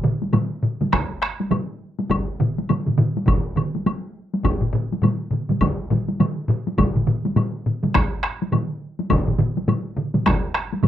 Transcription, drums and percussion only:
0.04 taiko low-mid, taiko mid
0.22 taiko high
0.33 taiko low-mid, taiko mid, taiko high, high woodblock
0.63 taiko low-mid, taiko mid
0.81 taiko low-mid, taiko mid, taiko high
0.92 taiko rim, taiko, taiko high, high woodblock
1.22 taiko rim, high woodblock
1.40 taiko high
1.51 taiko low-mid, taiko mid, taiko high, high woodblock
1.99 taiko high
2.10 taiko, taiko high, high woodblock
2.40 taiko low-mid, taiko mid
2.58 taiko high
2.69 taiko low-mid, taiko mid, taiko high, high woodblock
2.86 taiko low-mid, taiko mid
2.98 taiko low-mid, taiko mid
3.17 taiko high
3.27 taiko, taiko low-mid, taiko mid, taiko high, high woodblock
3.56 taiko low-mid, taiko mid, high woodblock
3.75 taiko high
3.86 taiko high, high woodblock
4.34 taiko high
4.43 taiko, taiko low-mid, taiko mid, taiko high, high woodblock
4.61 taiko low-mid, taiko mid
4.73 taiko low-mid, taiko mid
4.92 taiko high
5.02 taiko low-mid, taiko mid, taiko high, high woodblock
5.31 taiko low-mid, taiko mid
5.49 taiko low-mid, taiko mid, taiko high
5.61 taiko, taiko high, high woodblock
5.90 taiko low-mid, taiko mid, taiko high
6.08 taiko high
6.20 taiko low-mid, taiko mid, taiko high, high woodblock
6.48 taiko low-mid, taiko mid
6.67 taiko high
6.78 taiko, taiko low-mid, taiko mid, taiko high, high woodblock
6.96 taiko low-mid, taiko mid
7.07 taiko low-mid, taiko mid
7.25 taiko high
7.36 taiko low-mid, taiko mid, taiko high, high woodblock
7.66 taiko low-mid, taiko mid
7.83 taiko low-mid, taiko mid, taiko high
7.95 taiko rim, taiko, taiko high, high woodblock
8.23 taiko rim, high woodblock
8.42 taiko high
8.52 taiko low-mid, taiko mid, taiko high, high woodblock
8.99 taiko high
9.10 taiko, taiko low-mid, taiko mid, taiko high, high woodblock
9.27 taiko low-mid, taiko mid
9.39 taiko low-mid, taiko mid
9.57 taiko high
9.68 taiko low-mid, taiko mid, taiko high, high woodblock
9.97 taiko low-mid, taiko mid
10.14 taiko low-mid, taiko mid, taiko high
10.26 taiko rim, taiko, taiko high, high woodblock
10.54 taiko rim, high woodblock
10.72 taiko high
10.83 taiko low-mid, taiko mid, taiko high, high woodblock

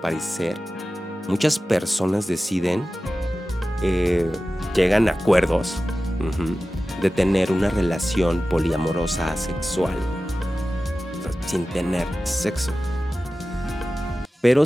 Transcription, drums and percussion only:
0.10 cabasa
0.23 cabasa
0.38 cabasa
0.66 cabasa
0.79 cabasa
0.95 cabasa
1.23 cabasa
1.36 cabasa
1.52 cabasa
1.80 cabasa
1.93 cabasa
2.08 cabasa
2.37 cabasa
2.50 cabasa
2.65 cabasa
2.93 cabasa
3.05 kick, cabasa
3.22 cabasa
3.33 high conga
3.49 open hi-hat, cabasa
3.62 cross-stick, cabasa
3.78 open hi-hat, high conga, cabasa
4.06 kick, open hi-hat, cabasa
4.19 low conga, cabasa
4.34 open hi-hat, high conga, cabasa
4.62 kick, open hi-hat, cabasa
4.75 cross-stick, high conga, cabasa
4.91 open hi-hat, cabasa
5.04 kick, low conga
5.20 open hi-hat, high conga, cabasa
5.32 kick, cabasa
5.48 cross-stick, cabasa
5.60 high conga
5.76 open hi-hat, cabasa
5.89 cross-stick, cabasa
6.04 open hi-hat, high conga, cabasa
6.33 kick, open hi-hat, cabasa
6.46 cabasa
6.61 open hi-hat, high conga, cabasa
6.74 kick
6.89 open hi-hat, low conga, cabasa
7.02 cross-stick, high conga, cabasa
7.18 kick, open hi-hat, cabasa
7.45 open hi-hat, high conga, cabasa
7.59 kick, cabasa
7.75 cabasa
7.88 high conga
8.02 open hi-hat, cabasa
8.15 cross-stick, cabasa
8.30 open hi-hat, high conga, cabasa
8.59 kick, open hi-hat, cabasa
8.72 low conga, cabasa
8.87 open hi-hat, high conga, cabasa
9.15 kick, open hi-hat, cabasa
9.28 cross-stick, high conga, cabasa
9.44 open hi-hat, cabasa
9.56 kick, low conga
9.72 open hi-hat, high conga, cabasa
9.85 kick, cabasa
10.01 cross-stick, cabasa
10.13 high conga
10.29 open hi-hat, cabasa
10.42 cross-stick, cabasa
10.58 open hi-hat, high conga, cabasa
10.85 kick, open hi-hat, cabasa
10.99 cabasa
11.13 open hi-hat, high conga, cabasa
11.26 kick
11.42 open hi-hat, low conga, cabasa
11.55 cross-stick, high conga, cabasa
11.70 kick, open hi-hat, cabasa
11.99 open hi-hat, high conga, cabasa
12.11 kick, cabasa
12.29 cabasa
12.40 high conga
12.56 open hi-hat, cabasa
12.68 cross-stick, cabasa
12.83 open hi-hat, high conga, cabasa
13.12 kick, open hi-hat, cabasa
13.25 low conga, cabasa
13.40 open hi-hat, high conga, cabasa
13.69 kick, open hi-hat, cabasa
13.81 cross-stick, high conga, cabasa
13.97 open hi-hat, cabasa
14.09 kick, low conga

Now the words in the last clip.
parecer, muchas personas deciden, eh, llegan a acuerdos de tener una relación poliamorosa asexual, sin tener sexo pero